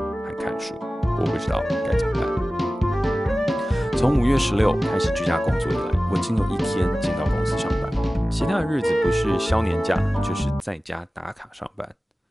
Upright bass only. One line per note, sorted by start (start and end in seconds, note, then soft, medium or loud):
1.03 1.30 A1 loud
1.48 1.75 E2 loud
1.92 2.19 A#1 loud
2.37 2.64 F2 medium
2.82 3.09 G1 loud
3.26 3.53 D2 medium
3.70 3.84 A#1 medium
3.93 4.14 F1 medium
4.14 4.35 G1 medium
4.38 4.58 A1 medium
4.60 4.87 A1 medium
5.04 5.31 E2 medium
5.48 5.75 A#1 medium
5.93 6.20 F2 medium
6.38 6.65 G1 loud
6.82 7.09 G1 medium
7.26 7.53 A1 medium
7.71 7.91 C#2 medium
7.94 8.14 A1 medium
8.15 8.42 A1 loud
8.59 8.86 E2 medium
9.05 9.32 A1 medium
9.50 9.76 E2 loud
9.96 10.22 G1 loud
10.39 10.60 C#2 medium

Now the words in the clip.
和看书，我不知道该怎么办。从五月十六开始居家工作以来，我仅有一天进到公司上班，其他的日子不是休年假，就是在家打卡上班。